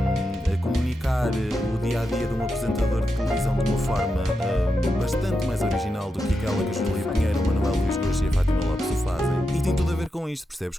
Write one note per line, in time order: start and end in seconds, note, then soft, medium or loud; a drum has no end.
0.00 0.15 C2 medium
0.06 0.44 A#4 medium
0.06 0.90 C5 medium
0.06 0.89 F5 medium
0.16 0.44 D#2 medium
0.16 hi-hat pedal medium
0.16 ride medium
0.34 ride soft
0.45 0.73 F2 medium
0.45 ride medium
0.64 0.74 A3 medium
0.64 0.75 C4 medium
0.64 0.75 D#4 medium
0.64 0.75 F4 medium
0.74 1.02 D#2 medium
0.74 hi-hat pedal medium
0.74 ride medium
0.92 ride soft
1.04 1.48 C2 medium
1.04 ride medium
1.22 1.32 A3 medium
1.22 1.33 C4 medium
1.22 1.33 D#4 medium
1.22 1.34 F4 medium
1.33 hi-hat pedal medium
1.33 ride medium
1.51 1.62 A1 medium
1.51 1.80 F4 medium
1.51 2.07 G#4 medium
1.51 1.82 C5 medium
1.51 snare medium
1.51 ride medium
1.63 2.18 A#1 medium
1.82 2.36 C#4 soft
1.82 2.10 F4 medium
1.82 2.12 A#4 medium
1.90 hi-hat pedal medium
1.90 ride medium
2.01 snare soft
2.09 2.65 F4 medium
2.09 2.48 G#4 medium
2.09 2.38 C5 medium
2.09 snare soft
2.09 ride soft
2.20 2.64 F1 medium
2.20 ride soft
2.40 2.51 F5 medium
2.49 2.80 G#4 medium
2.49 2.81 D#5 medium
2.49 hi-hat pedal medium
2.49 ride medium
2.67 2.78 F2 medium
2.67 3.05 G#3 medium
2.67 3.06 C4 medium
2.67 3.06 C#4 medium
2.67 2.80 F4 medium
2.78 3.34 A#1 medium
2.78 3.34 F4 medium
2.78 3.29 G#4 medium
2.78 2.90 C#5 medium
2.78 ride medium
2.90 3.00 C5 medium
3.01 3.20 C#5 medium
3.08 hi-hat pedal medium
3.08 ride medium
3.19 3.29 D#5 medium
3.26 snare soft
3.30 3.55 G#4 medium
3.30 3.57 C#5 medium
3.30 3.57 F5 medium
3.37 3.93 F1 medium
3.37 ride medium
3.57 3.67 F4 medium
3.57 3.94 G#4 medium
3.57 3.84 C#5 medium
3.66 3.82 G#3 medium
3.66 3.83 C4 medium
3.66 3.83 C#4 medium
3.66 3.84 F4 medium
3.66 hi-hat pedal medium
3.66 ride medium
3.84 3.97 F5 medium
3.84 ride soft
3.96 4.23 D#2 medium
3.96 4.51 A#4 medium
3.96 4.17 C#5 medium
3.96 4.03 F5 loud
3.96 snare soft
3.96 ride medium
4.09 4.12 D#5 medium
4.14 kick medium
4.18 4.27 C#5 medium
4.25 4.52 A#2 medium
4.25 4.32 C#5 medium
4.25 hi-hat pedal soft
4.25 ride medium
4.40 4.47 F5 medium
4.40 ride medium
4.49 4.65 D#5 medium
4.55 5.10 A#1 medium
4.67 4.75 C#5 medium
4.77 4.84 C5 medium
4.83 5.00 G3 medium
4.83 5.00 C4 medium
4.83 5.00 C#4 medium
4.83 5.01 F4 medium
4.83 4.94 C#5 medium
4.83 hi-hat pedal medium
4.83 ride medium
4.95 5.03 D#5 medium
5.01 5.13 A#4 medium
5.01 ride soft
5.12 5.68 G#1 medium
5.12 5.67 D#4 medium
5.12 5.29 F#4 medium
5.12 5.18 C5 medium
5.12 ride medium
5.30 5.40 F#3 medium
5.30 5.40 A#3 medium
5.30 5.41 C4 soft
5.30 5.41 F4 medium
5.30 5.68 F#4 medium
5.30 5.68 C5 medium
5.30 5.61 D#5 medium
5.42 hi-hat pedal medium
5.42 ride medium
5.60 5.70 G3 medium
5.60 5.70 C4 medium
5.60 5.70 C#4 medium
5.60 5.70 F4 medium
5.60 5.72 F5 medium
5.70 6.26 D#2 medium
5.70 6.26 A#4 medium
5.70 6.26 C#5 medium
5.70 6.16 G5 medium
5.70 ride medium
6.00 hi-hat pedal soft
6.18 6.47 G#3 medium
6.18 6.45 C4 medium
6.18 snare medium
6.29 6.57 G#2 medium
6.29 kick medium
6.29 crash medium
6.47 6.57 F#3 medium
6.47 6.58 A#3 medium
6.47 snare medium
6.47 ride medium
6.57 6.86 F#2 medium
6.57 7.01 F#3 medium
6.57 7.02 A#3 medium
6.57 6.75 C4 medium
6.57 7.03 F4 medium
6.57 hi-hat pedal medium
6.75 7.06 C4 medium
6.75 ride soft
6.79 7.05 G#3 medium
6.86 7.15 F2 medium
6.86 ride medium
7.05 7.17 C#4 medium
7.05 7.17 F4 medium
7.15 7.45 D#2 medium
7.15 7.34 C4 medium
7.15 7.32 D#4 medium
7.15 hi-hat pedal medium
7.15 ride medium
7.34 7.64 C#4 medium
7.34 snare soft
7.34 ride soft
7.38 7.43 A#3 medium
7.44 7.73 C#2 medium
7.44 7.88 F3 medium
7.44 7.88 A#3 medium
7.44 7.89 B3 medium
7.44 7.88 D#4 medium
7.44 ride medium
7.61 7.92 F4 medium
7.61 snare soft
7.66 7.92 C#4 medium
7.73 7.91 A#1 loud
7.73 hi-hat pedal medium
7.73 ride medium
7.89 8.30 B3 medium
7.89 8.28 D#4 loud
7.89 ride soft
7.93 muted upright bass stroke soft
8.03 8.31 F1 medium
8.03 snare soft
8.03 ride medium
8.21 kick soft
8.32 8.60 F#1 medium
8.32 hi-hat pedal medium
8.32 ride medium
8.48 8.76 D#4 loud
8.52 8.79 C4 medium
8.61 8.78 G#1 medium
8.61 ride medium
8.79 9.21 F#4 medium
8.79 muted upright bass stroke soft
8.79 snare medium
8.79 ride medium
8.83 9.19 D#4 medium
8.90 9.19 A#1 medium
8.90 hi-hat pedal soft
9.08 ride soft
9.19 9.48 C2 medium
9.19 9.36 G#4 loud
9.19 ride medium
9.23 9.35 F4 medium
9.37 9.67 C#4 medium
9.37 9.67 F4 medium
9.48 9.77 C#2 medium
9.48 hi-hat pedal soft
9.48 ride medium
9.67 10.05 F#3 medium
9.67 10.05 A#3 medium
9.67 10.06 C#4 medium
9.67 10.06 F4 medium
9.77 10.06 D#2 medium
9.77 ride medium